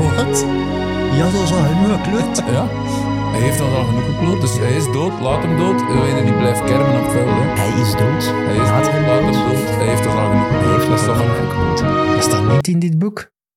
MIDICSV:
0, 0, Header, 1, 13, 480
1, 0, Start_track
1, 0, Tempo, 437956
1, 44, Time_signature, 12, 3, 24, 8
1, 8204, Tempo, 434468
1, 13861, End_track
2, 0, Start_track
2, 0, Title_t, "Flute section"
2, 0, Program_c, 0, 73
2, 5556, Note_on_c, 0, 80, 52
2, 5784, Note_off_c, 0, 80, 0
2, 5794, Note_on_c, 0, 83, 65
2, 6506, Note_on_c, 0, 82, 64
2, 6516, Note_off_c, 0, 83, 0
2, 6733, Note_on_c, 0, 80, 61
2, 6750, Note_off_c, 0, 82, 0
2, 7221, Note_on_c, 0, 85, 68
2, 7232, Note_off_c, 0, 80, 0
2, 7936, Note_off_c, 0, 85, 0
2, 7951, Note_on_c, 0, 83, 62
2, 8660, Note_off_c, 0, 83, 0
2, 8673, Note_on_c, 0, 83, 73
2, 9384, Note_off_c, 0, 83, 0
2, 9390, Note_on_c, 0, 87, 78
2, 9789, Note_off_c, 0, 87, 0
2, 10115, Note_on_c, 0, 80, 63
2, 10575, Note_on_c, 0, 82, 67
2, 10589, Note_off_c, 0, 80, 0
2, 10821, Note_on_c, 0, 83, 75
2, 10823, Note_off_c, 0, 82, 0
2, 11292, Note_off_c, 0, 83, 0
2, 11305, Note_on_c, 0, 83, 69
2, 11546, Note_off_c, 0, 83, 0
2, 11562, Note_on_c, 0, 87, 78
2, 12277, Note_off_c, 0, 87, 0
2, 12277, Note_on_c, 0, 85, 68
2, 12518, Note_off_c, 0, 85, 0
2, 12524, Note_on_c, 0, 82, 70
2, 12997, Note_off_c, 0, 82, 0
2, 13010, Note_on_c, 0, 87, 78
2, 13711, Note_off_c, 0, 87, 0
2, 13716, Note_on_c, 0, 85, 80
2, 13861, Note_off_c, 0, 85, 0
2, 13861, End_track
3, 0, Start_track
3, 0, Title_t, "Harp"
3, 0, Program_c, 1, 46
3, 0, Note_on_c, 1, 42, 39
3, 0, Note_on_c, 1, 61, 36
3, 0, Note_on_c, 1, 66, 36
3, 0, Note_on_c, 1, 70, 34
3, 0, Note_on_c, 1, 73, 33
3, 1405, Note_off_c, 1, 73, 0
3, 2705, Note_on_c, 1, 44, 33
3, 2757, Note_on_c, 1, 59, 28
3, 2830, Note_off_c, 1, 42, 0
3, 2853, Note_off_c, 1, 61, 0
3, 2853, Note_on_c, 1, 71, 28
3, 2879, Note_off_c, 1, 66, 0
3, 2903, Note_off_c, 1, 70, 0
3, 5723, Note_off_c, 1, 44, 0
3, 5796, Note_on_c, 1, 44, 44
3, 5919, Note_on_c, 1, 47, 28
3, 6024, Note_off_c, 1, 59, 0
3, 6037, Note_on_c, 1, 59, 43
3, 6252, Note_off_c, 1, 71, 0
3, 6265, Note_on_c, 1, 71, 35
3, 6510, Note_on_c, 1, 75, 41
3, 6640, Note_on_c, 1, 83, 37
3, 6743, Note_off_c, 1, 75, 0
3, 6756, Note_on_c, 1, 75, 37
3, 6868, Note_off_c, 1, 83, 0
3, 6881, Note_on_c, 1, 83, 41
3, 6986, Note_off_c, 1, 75, 0
3, 6999, Note_on_c, 1, 75, 40
3, 7114, Note_off_c, 1, 83, 0
3, 7128, Note_on_c, 1, 83, 43
3, 7231, Note_off_c, 1, 75, 0
3, 7245, Note_on_c, 1, 75, 41
3, 7349, Note_off_c, 1, 83, 0
3, 7362, Note_on_c, 1, 83, 42
3, 7466, Note_off_c, 1, 75, 0
3, 7479, Note_on_c, 1, 75, 43
3, 7585, Note_off_c, 1, 71, 0
3, 7598, Note_on_c, 1, 71, 39
3, 7818, Note_off_c, 1, 59, 0
3, 7831, Note_on_c, 1, 59, 34
3, 8067, Note_off_c, 1, 59, 0
3, 8081, Note_on_c, 1, 59, 40
3, 8306, Note_off_c, 1, 59, 0
3, 8319, Note_on_c, 1, 59, 33
3, 8541, Note_off_c, 1, 59, 0
3, 8554, Note_on_c, 1, 59, 42
3, 8659, Note_off_c, 1, 44, 0
3, 8672, Note_on_c, 1, 44, 42
3, 8899, Note_off_c, 1, 59, 0
3, 9133, Note_off_c, 1, 71, 0
3, 9147, Note_on_c, 1, 71, 33
3, 9380, Note_off_c, 1, 75, 0
3, 9394, Note_on_c, 1, 75, 46
3, 9509, Note_off_c, 1, 83, 0
3, 9522, Note_on_c, 1, 83, 38
3, 9634, Note_off_c, 1, 75, 0
3, 9647, Note_on_c, 1, 75, 43
3, 9750, Note_off_c, 1, 83, 0
3, 9764, Note_on_c, 1, 83, 43
3, 9867, Note_off_c, 1, 75, 0
3, 9984, Note_off_c, 1, 83, 0
3, 9997, Note_on_c, 1, 83, 46
3, 10209, Note_off_c, 1, 47, 0
3, 10218, Note_off_c, 1, 83, 0
3, 10231, Note_on_c, 1, 83, 46
3, 10355, Note_on_c, 1, 75, 43
3, 10477, Note_off_c, 1, 71, 0
3, 10490, Note_on_c, 1, 71, 48
3, 10726, Note_on_c, 1, 59, 36
3, 10950, Note_off_c, 1, 59, 0
3, 10963, Note_on_c, 1, 59, 43
3, 11190, Note_off_c, 1, 59, 0
3, 11204, Note_on_c, 1, 59, 39
3, 11322, Note_on_c, 1, 51, 41
3, 11428, Note_off_c, 1, 59, 0
3, 11441, Note_on_c, 1, 59, 45
3, 11552, Note_on_c, 1, 42, 48
3, 11571, Note_off_c, 1, 83, 0
3, 11572, Note_off_c, 1, 44, 0
3, 11574, Note_off_c, 1, 75, 0
3, 11579, Note_off_c, 1, 51, 0
3, 11579, Note_off_c, 1, 59, 0
3, 11581, Note_off_c, 1, 71, 0
3, 11677, Note_on_c, 1, 49, 41
3, 11796, Note_on_c, 1, 61, 51
3, 11914, Note_on_c, 1, 66, 43
3, 12034, Note_on_c, 1, 70, 42
3, 12156, Note_on_c, 1, 73, 46
3, 12280, Note_on_c, 1, 78, 51
3, 12407, Note_on_c, 1, 82, 43
3, 12513, Note_off_c, 1, 78, 0
3, 12526, Note_on_c, 1, 78, 45
3, 12625, Note_off_c, 1, 82, 0
3, 12741, Note_off_c, 1, 78, 0
3, 12754, Note_on_c, 1, 78, 52
3, 12879, Note_on_c, 1, 82, 51
3, 12990, Note_off_c, 1, 78, 0
3, 13003, Note_on_c, 1, 78, 47
3, 13116, Note_off_c, 1, 82, 0
3, 13129, Note_on_c, 1, 82, 50
3, 13228, Note_off_c, 1, 78, 0
3, 13241, Note_on_c, 1, 78, 48
3, 13358, Note_off_c, 1, 73, 0
3, 13371, Note_on_c, 1, 73, 55
3, 13484, Note_off_c, 1, 66, 0
3, 13497, Note_on_c, 1, 66, 45
3, 13597, Note_off_c, 1, 61, 0
3, 13610, Note_on_c, 1, 61, 39
3, 13721, Note_off_c, 1, 49, 0
3, 13734, Note_on_c, 1, 49, 48
3, 13846, Note_off_c, 1, 61, 0
3, 13861, Note_off_c, 1, 42, 0
3, 13861, Note_off_c, 1, 49, 0
3, 13861, Note_off_c, 1, 66, 0
3, 13861, Note_off_c, 1, 70, 0
3, 13861, Note_off_c, 1, 73, 0
3, 13861, Note_off_c, 1, 78, 0
3, 13861, Note_off_c, 1, 82, 0
3, 13861, End_track
4, 0, Start_track
4, 0, Title_t, "Trumpet"
4, 0, Program_c, 2, 56
4, 5560, Note_on_c, 2, 68, 42
4, 5669, Note_off_c, 2, 68, 0
4, 5805, Note_on_c, 2, 71, 54
4, 6516, Note_on_c, 2, 70, 59
4, 6532, Note_off_c, 2, 71, 0
4, 6747, Note_off_c, 2, 70, 0
4, 6753, Note_on_c, 2, 68, 54
4, 7256, Note_on_c, 2, 73, 67
4, 7272, Note_off_c, 2, 68, 0
4, 7964, Note_off_c, 2, 73, 0
4, 7970, Note_on_c, 2, 71, 46
4, 8673, Note_off_c, 2, 71, 0
4, 8684, Note_on_c, 2, 71, 54
4, 9390, Note_off_c, 2, 71, 0
4, 9409, Note_on_c, 2, 75, 67
4, 10123, Note_on_c, 2, 68, 59
4, 10139, Note_off_c, 2, 75, 0
4, 10591, Note_on_c, 2, 70, 55
4, 10607, Note_off_c, 2, 68, 0
4, 10835, Note_on_c, 2, 71, 54
4, 10852, Note_off_c, 2, 70, 0
4, 11305, Note_off_c, 2, 71, 0
4, 11311, Note_on_c, 2, 71, 62
4, 11555, Note_on_c, 2, 75, 69
4, 11572, Note_off_c, 2, 71, 0
4, 12262, Note_off_c, 2, 75, 0
4, 12269, Note_on_c, 2, 73, 54
4, 12515, Note_on_c, 2, 70, 60
4, 12531, Note_off_c, 2, 73, 0
4, 12989, Note_off_c, 2, 70, 0
4, 12996, Note_on_c, 2, 75, 76
4, 13458, Note_off_c, 2, 75, 0
4, 13727, Note_on_c, 2, 73, 59
4, 13861, Note_off_c, 2, 73, 0
4, 13861, End_track
5, 0, Start_track
5, 0, Title_t, "Violin section"
5, 0, Program_c, 3, 48
5, 41, Note_on_c, 3, 82, 43
5, 2862, Note_off_c, 3, 82, 0
5, 2921, Note_on_c, 3, 83, 38
5, 5528, Note_off_c, 3, 83, 0
5, 5561, Note_on_c, 3, 68, 36
5, 5786, Note_off_c, 3, 68, 0
5, 5798, Note_on_c, 3, 71, 46
5, 6518, Note_off_c, 3, 71, 0
5, 6531, Note_on_c, 3, 70, 53
5, 6766, Note_on_c, 3, 68, 50
5, 6768, Note_off_c, 3, 70, 0
5, 7248, Note_off_c, 3, 68, 0
5, 7250, Note_on_c, 3, 73, 66
5, 7951, Note_off_c, 3, 73, 0
5, 7969, Note_on_c, 3, 71, 45
5, 8672, Note_off_c, 3, 71, 0
5, 8698, Note_on_c, 3, 71, 51
5, 9397, Note_off_c, 3, 71, 0
5, 9410, Note_on_c, 3, 75, 53
5, 10127, Note_off_c, 3, 75, 0
5, 10129, Note_on_c, 3, 68, 60
5, 10605, Note_on_c, 3, 70, 53
5, 10606, Note_off_c, 3, 68, 0
5, 10693, Note_off_c, 3, 70, 0
5, 10835, Note_on_c, 3, 71, 57
5, 11307, Note_off_c, 3, 71, 0
5, 11335, Note_on_c, 3, 71, 58
5, 11562, Note_off_c, 3, 71, 0
5, 11568, Note_on_c, 3, 75, 62
5, 12271, Note_on_c, 3, 73, 56
5, 12281, Note_off_c, 3, 75, 0
5, 12510, Note_off_c, 3, 73, 0
5, 12518, Note_on_c, 3, 70, 56
5, 13004, Note_off_c, 3, 70, 0
5, 13013, Note_on_c, 3, 75, 76
5, 13713, Note_off_c, 3, 75, 0
5, 13725, Note_on_c, 3, 73, 60
5, 13861, Note_off_c, 3, 73, 0
5, 13861, End_track
6, 0, Start_track
6, 0, Title_t, "French horn section"
6, 0, Program_c, 4, 60
6, 5804, Note_on_c, 4, 68, 48
6, 6026, Note_off_c, 4, 68, 0
6, 6031, Note_on_c, 4, 66, 44
6, 6276, Note_off_c, 4, 66, 0
6, 6287, Note_on_c, 4, 68, 45
6, 6394, Note_off_c, 4, 68, 0
6, 6516, Note_on_c, 4, 71, 61
6, 7230, Note_off_c, 4, 71, 0
6, 7251, Note_on_c, 4, 68, 54
6, 7966, Note_off_c, 4, 68, 0
6, 7967, Note_on_c, 4, 71, 51
6, 8074, Note_off_c, 4, 71, 0
6, 8205, Note_on_c, 4, 66, 53
6, 8313, Note_off_c, 4, 66, 0
6, 8450, Note_on_c, 4, 68, 40
6, 8557, Note_off_c, 4, 68, 0
6, 8686, Note_on_c, 4, 71, 53
6, 8917, Note_on_c, 4, 70, 53
6, 8920, Note_off_c, 4, 71, 0
6, 9156, Note_on_c, 4, 68, 57
6, 9160, Note_off_c, 4, 70, 0
6, 10101, Note_off_c, 4, 68, 0
6, 10118, Note_on_c, 4, 71, 59
6, 10839, Note_off_c, 4, 71, 0
6, 10846, Note_on_c, 4, 75, 51
6, 11546, Note_off_c, 4, 75, 0
6, 11553, Note_on_c, 4, 66, 54
6, 12250, Note_on_c, 4, 70, 63
6, 12273, Note_off_c, 4, 66, 0
6, 12976, Note_off_c, 4, 70, 0
6, 12999, Note_on_c, 4, 66, 65
6, 13720, Note_off_c, 4, 66, 0
6, 13725, Note_on_c, 4, 70, 62
6, 13861, Note_off_c, 4, 70, 0
6, 13861, End_track
7, 0, Start_track
7, 0, Title_t, "Oboe"
7, 0, Program_c, 5, 68
7, 5804, Note_on_c, 5, 68, 52
7, 7919, Note_off_c, 5, 68, 0
7, 7961, Note_on_c, 5, 68, 50
7, 8668, Note_off_c, 5, 68, 0
7, 8686, Note_on_c, 5, 68, 47
7, 9391, Note_off_c, 5, 68, 0
7, 9401, Note_on_c, 5, 68, 53
7, 10108, Note_off_c, 5, 68, 0
7, 10122, Note_on_c, 5, 68, 50
7, 10827, Note_off_c, 5, 68, 0
7, 10842, Note_on_c, 5, 68, 48
7, 11568, Note_on_c, 5, 70, 58
7, 11584, Note_off_c, 5, 68, 0
7, 12280, Note_off_c, 5, 70, 0
7, 12289, Note_on_c, 5, 70, 51
7, 13398, Note_off_c, 5, 70, 0
7, 13726, Note_on_c, 5, 70, 56
7, 13861, Note_off_c, 5, 70, 0
7, 13861, End_track
8, 0, Start_track
8, 0, Title_t, "Clarinet"
8, 0, Program_c, 6, 71
8, 5807, Note_on_c, 6, 63, 49
8, 7921, Note_off_c, 6, 63, 0
8, 7951, Note_on_c, 6, 63, 48
8, 8662, Note_off_c, 6, 63, 0
8, 8676, Note_on_c, 6, 63, 51
8, 9386, Note_off_c, 6, 63, 0
8, 9395, Note_on_c, 6, 63, 51
8, 10105, Note_off_c, 6, 63, 0
8, 10120, Note_on_c, 6, 63, 55
8, 10826, Note_off_c, 6, 63, 0
8, 10838, Note_on_c, 6, 63, 45
8, 11191, Note_off_c, 6, 63, 0
8, 11199, Note_on_c, 6, 64, 54
8, 11558, Note_on_c, 6, 66, 49
8, 11575, Note_off_c, 6, 64, 0
8, 12250, Note_off_c, 6, 66, 0
8, 12257, Note_on_c, 6, 66, 58
8, 13382, Note_off_c, 6, 66, 0
8, 13743, Note_on_c, 6, 66, 59
8, 13861, Note_off_c, 6, 66, 0
8, 13861, End_track
9, 0, Start_track
9, 0, Title_t, "Cello section"
9, 0, Program_c, 7, 48
9, 36, Note_on_c, 7, 61, 54
9, 740, Note_off_c, 7, 61, 0
9, 750, Note_on_c, 7, 63, 54
9, 1453, Note_off_c, 7, 63, 0
9, 1475, Note_on_c, 7, 61, 55
9, 1707, Note_off_c, 7, 61, 0
9, 1711, Note_on_c, 7, 58, 42
9, 1944, Note_off_c, 7, 58, 0
9, 1953, Note_on_c, 7, 56, 42
9, 2040, Note_off_c, 7, 56, 0
9, 2185, Note_on_c, 7, 58, 52
9, 2892, Note_off_c, 7, 58, 0
9, 2902, Note_on_c, 7, 59, 45
9, 3567, Note_off_c, 7, 59, 0
9, 3617, Note_on_c, 7, 63, 49
9, 4074, Note_off_c, 7, 63, 0
9, 4106, Note_on_c, 7, 65, 40
9, 4194, Note_off_c, 7, 65, 0
9, 4350, Note_on_c, 7, 63, 45
9, 4438, Note_off_c, 7, 63, 0
9, 4589, Note_on_c, 7, 65, 49
9, 4830, Note_off_c, 7, 65, 0
9, 4837, Note_on_c, 7, 66, 52
9, 5075, Note_off_c, 7, 66, 0
9, 5079, Note_on_c, 7, 68, 57
9, 5311, Note_on_c, 7, 66, 48
9, 5322, Note_off_c, 7, 68, 0
9, 5551, Note_on_c, 7, 65, 43
9, 5557, Note_on_c, 7, 56, 43
9, 5559, Note_off_c, 7, 66, 0
9, 5645, Note_off_c, 7, 56, 0
9, 5796, Note_on_c, 7, 59, 51
9, 5798, Note_off_c, 7, 65, 0
9, 6503, Note_off_c, 7, 59, 0
9, 6517, Note_on_c, 7, 58, 56
9, 6758, Note_on_c, 7, 56, 54
9, 6761, Note_off_c, 7, 58, 0
9, 7229, Note_on_c, 7, 61, 56
9, 7235, Note_off_c, 7, 56, 0
9, 7940, Note_off_c, 7, 61, 0
9, 7945, Note_on_c, 7, 59, 51
9, 8660, Note_off_c, 7, 59, 0
9, 8673, Note_on_c, 7, 59, 54
9, 9384, Note_off_c, 7, 59, 0
9, 9405, Note_on_c, 7, 63, 65
9, 10110, Note_off_c, 7, 63, 0
9, 10128, Note_on_c, 7, 56, 58
9, 10600, Note_on_c, 7, 58, 55
9, 10605, Note_off_c, 7, 56, 0
9, 10840, Note_off_c, 7, 58, 0
9, 10844, Note_on_c, 7, 59, 58
9, 11304, Note_off_c, 7, 59, 0
9, 11317, Note_on_c, 7, 59, 52
9, 11552, Note_off_c, 7, 59, 0
9, 11561, Note_on_c, 7, 63, 73
9, 12263, Note_off_c, 7, 63, 0
9, 12276, Note_on_c, 7, 61, 58
9, 12513, Note_off_c, 7, 61, 0
9, 12517, Note_on_c, 7, 58, 65
9, 12993, Note_on_c, 7, 63, 75
9, 13004, Note_off_c, 7, 58, 0
9, 13711, Note_on_c, 7, 61, 55
9, 13717, Note_off_c, 7, 63, 0
9, 13861, Note_off_c, 7, 61, 0
9, 13861, End_track
10, 0, Start_track
10, 0, Title_t, "Viola section"
10, 0, Program_c, 8, 48
10, 40, Note_on_c, 8, 70, 68
10, 263, Note_off_c, 8, 70, 0
10, 282, Note_on_c, 8, 68, 64
10, 511, Note_on_c, 8, 66, 67
10, 515, Note_off_c, 8, 68, 0
10, 738, Note_off_c, 8, 66, 0
10, 752, Note_on_c, 8, 66, 67
10, 1454, Note_off_c, 8, 66, 0
10, 1459, Note_on_c, 8, 63, 58
10, 2166, Note_off_c, 8, 63, 0
10, 2185, Note_on_c, 8, 61, 49
10, 2885, Note_off_c, 8, 61, 0
10, 2898, Note_on_c, 8, 61, 56
10, 3612, Note_off_c, 8, 61, 0
10, 3626, Note_on_c, 8, 59, 44
10, 5078, Note_off_c, 8, 59, 0
10, 5565, Note_on_c, 8, 56, 37
10, 5653, Note_off_c, 8, 56, 0
10, 5812, Note_on_c, 8, 59, 51
10, 6511, Note_off_c, 8, 59, 0
10, 6524, Note_on_c, 8, 58, 59
10, 6761, Note_on_c, 8, 56, 53
10, 6764, Note_off_c, 8, 58, 0
10, 7242, Note_on_c, 8, 61, 57
10, 7246, Note_off_c, 8, 56, 0
10, 7947, Note_off_c, 8, 61, 0
10, 7963, Note_on_c, 8, 59, 45
10, 8669, Note_off_c, 8, 59, 0
10, 8685, Note_on_c, 8, 59, 59
10, 9390, Note_off_c, 8, 59, 0
10, 9402, Note_on_c, 8, 63, 58
10, 10109, Note_off_c, 8, 63, 0
10, 10124, Note_on_c, 8, 56, 49
10, 10594, Note_off_c, 8, 56, 0
10, 10614, Note_on_c, 8, 58, 59
10, 10702, Note_off_c, 8, 58, 0
10, 10852, Note_on_c, 8, 59, 60
10, 11316, Note_off_c, 8, 59, 0
10, 11333, Note_on_c, 8, 59, 56
10, 11421, Note_off_c, 8, 59, 0
10, 11561, Note_on_c, 8, 63, 74
10, 12262, Note_off_c, 8, 63, 0
10, 12273, Note_on_c, 8, 61, 53
10, 12511, Note_off_c, 8, 61, 0
10, 12513, Note_on_c, 8, 58, 60
10, 12992, Note_off_c, 8, 58, 0
10, 13010, Note_on_c, 8, 63, 62
10, 13725, Note_on_c, 8, 61, 64
10, 13726, Note_off_c, 8, 63, 0
10, 13861, Note_off_c, 8, 61, 0
10, 13861, End_track
11, 0, Start_track
11, 0, Title_t, "Violin section"
11, 0, Program_c, 10, 48
11, 51, Note_on_c, 10, 73, 45
11, 53, Note_on_c, 10, 78, 48
11, 2867, Note_off_c, 10, 73, 0
11, 2911, Note_on_c, 10, 75, 40
11, 2912, Note_off_c, 10, 78, 0
11, 2912, Note_on_c, 10, 71, 39
11, 5586, Note_off_c, 10, 71, 0
11, 5586, Note_off_c, 10, 75, 0
11, 5804, Note_on_c, 10, 63, 45
11, 5808, Note_on_c, 10, 56, 49
11, 6029, Note_off_c, 10, 56, 0
11, 6040, Note_on_c, 10, 56, 31
11, 6127, Note_off_c, 10, 56, 0
11, 6520, Note_on_c, 10, 56, 50
11, 6745, Note_off_c, 10, 56, 0
11, 6770, Note_on_c, 10, 56, 45
11, 6858, Note_off_c, 10, 56, 0
11, 7014, Note_on_c, 10, 56, 43
11, 7102, Note_off_c, 10, 56, 0
11, 7254, Note_on_c, 10, 56, 46
11, 7473, Note_off_c, 10, 56, 0
11, 7501, Note_on_c, 10, 56, 36
11, 7589, Note_off_c, 10, 56, 0
11, 7732, Note_on_c, 10, 56, 42
11, 7819, Note_off_c, 10, 56, 0
11, 7958, Note_on_c, 10, 56, 56
11, 8184, Note_off_c, 10, 56, 0
11, 8199, Note_on_c, 10, 56, 43
11, 8287, Note_off_c, 10, 56, 0
11, 8435, Note_on_c, 10, 56, 46
11, 8523, Note_off_c, 10, 56, 0
11, 8664, Note_on_c, 10, 56, 48
11, 8896, Note_off_c, 10, 56, 0
11, 8911, Note_on_c, 10, 56, 32
11, 8999, Note_off_c, 10, 56, 0
11, 9388, Note_on_c, 10, 56, 59
11, 9619, Note_off_c, 10, 56, 0
11, 9643, Note_on_c, 10, 56, 41
11, 9732, Note_off_c, 10, 56, 0
11, 9878, Note_on_c, 10, 56, 40
11, 9967, Note_off_c, 10, 56, 0
11, 10105, Note_on_c, 10, 56, 50
11, 10337, Note_off_c, 10, 56, 0
11, 10364, Note_on_c, 10, 56, 41
11, 10452, Note_off_c, 10, 56, 0
11, 10601, Note_on_c, 10, 56, 42
11, 10689, Note_off_c, 10, 56, 0
11, 10834, Note_on_c, 10, 56, 54
11, 11060, Note_off_c, 10, 56, 0
11, 11084, Note_on_c, 10, 56, 44
11, 11172, Note_off_c, 10, 56, 0
11, 11335, Note_on_c, 10, 56, 53
11, 11423, Note_off_c, 10, 56, 0
11, 11514, Note_off_c, 10, 63, 0
11, 11567, Note_on_c, 10, 66, 50
11, 11568, Note_on_c, 10, 58, 51
11, 11785, Note_off_c, 10, 58, 0
11, 11813, Note_on_c, 10, 58, 34
11, 11901, Note_off_c, 10, 58, 0
11, 12287, Note_on_c, 10, 58, 68
11, 12507, Note_off_c, 10, 58, 0
11, 12544, Note_on_c, 10, 58, 50
11, 12632, Note_off_c, 10, 58, 0
11, 12780, Note_on_c, 10, 58, 52
11, 12868, Note_off_c, 10, 58, 0
11, 13020, Note_on_c, 10, 58, 61
11, 13236, Note_off_c, 10, 58, 0
11, 13263, Note_on_c, 10, 58, 53
11, 13351, Note_off_c, 10, 58, 0
11, 13511, Note_on_c, 10, 58, 44
11, 13599, Note_off_c, 10, 58, 0
11, 13736, Note_on_c, 10, 58, 60
11, 13861, Note_off_c, 10, 58, 0
11, 13861, Note_off_c, 10, 66, 0
11, 13861, End_track
12, 0, Start_track
12, 0, Title_t, "Timpani"
12, 0, Program_c, 11, 47
12, 47, Note_on_c, 11, 42, 52
12, 716, Note_off_c, 11, 42, 0
12, 13861, End_track
13, 0, Start_track
13, 0, Title_t, "Double bass section"
13, 0, Program_c, 12, 48
13, 45, Note_on_c, 12, 30, 52
13, 2864, Note_off_c, 12, 30, 0
13, 2909, Note_on_c, 12, 32, 48
13, 5585, Note_off_c, 12, 32, 0
13, 5799, Note_on_c, 12, 32, 51
13, 5887, Note_off_c, 12, 32, 0
13, 6038, Note_on_c, 12, 32, 38
13, 6125, Note_off_c, 12, 32, 0
13, 6513, Note_on_c, 12, 32, 53
13, 6601, Note_off_c, 12, 32, 0
13, 6757, Note_on_c, 12, 32, 39
13, 6845, Note_off_c, 12, 32, 0
13, 7004, Note_on_c, 12, 32, 42
13, 7092, Note_off_c, 12, 32, 0
13, 7256, Note_on_c, 12, 32, 56
13, 7344, Note_off_c, 12, 32, 0
13, 7491, Note_on_c, 12, 32, 41
13, 7579, Note_off_c, 12, 32, 0
13, 7732, Note_on_c, 12, 32, 41
13, 7820, Note_off_c, 12, 32, 0
13, 7977, Note_on_c, 12, 32, 57
13, 8064, Note_off_c, 12, 32, 0
13, 8205, Note_on_c, 12, 32, 40
13, 8294, Note_off_c, 12, 32, 0
13, 8447, Note_on_c, 12, 32, 41
13, 8535, Note_off_c, 12, 32, 0
13, 8689, Note_on_c, 12, 32, 56
13, 8777, Note_off_c, 12, 32, 0
13, 8925, Note_on_c, 12, 32, 41
13, 9013, Note_off_c, 12, 32, 0
13, 9401, Note_on_c, 12, 32, 54
13, 9489, Note_off_c, 12, 32, 0
13, 9643, Note_on_c, 12, 32, 43
13, 9731, Note_off_c, 12, 32, 0
13, 9878, Note_on_c, 12, 32, 48
13, 9966, Note_off_c, 12, 32, 0
13, 10117, Note_on_c, 12, 32, 56
13, 10205, Note_off_c, 12, 32, 0
13, 10358, Note_on_c, 12, 32, 43
13, 10447, Note_off_c, 12, 32, 0
13, 10597, Note_on_c, 12, 32, 48
13, 10685, Note_off_c, 12, 32, 0
13, 10837, Note_on_c, 12, 32, 65
13, 10926, Note_off_c, 12, 32, 0
13, 11077, Note_on_c, 12, 32, 43
13, 11165, Note_off_c, 12, 32, 0
13, 11320, Note_on_c, 12, 32, 40
13, 11409, Note_off_c, 12, 32, 0
13, 11547, Note_on_c, 12, 30, 65
13, 11636, Note_off_c, 12, 30, 0
13, 11788, Note_on_c, 12, 30, 47
13, 11876, Note_off_c, 12, 30, 0
13, 12267, Note_on_c, 12, 30, 63
13, 12356, Note_off_c, 12, 30, 0
13, 12511, Note_on_c, 12, 30, 46
13, 12599, Note_off_c, 12, 30, 0
13, 12754, Note_on_c, 12, 30, 58
13, 12843, Note_off_c, 12, 30, 0
13, 12996, Note_on_c, 12, 30, 69
13, 13084, Note_off_c, 12, 30, 0
13, 13251, Note_on_c, 12, 30, 47
13, 13340, Note_off_c, 12, 30, 0
13, 13478, Note_on_c, 12, 30, 50
13, 13567, Note_off_c, 12, 30, 0
13, 13715, Note_on_c, 12, 30, 63
13, 13804, Note_off_c, 12, 30, 0
13, 13861, End_track
0, 0, End_of_file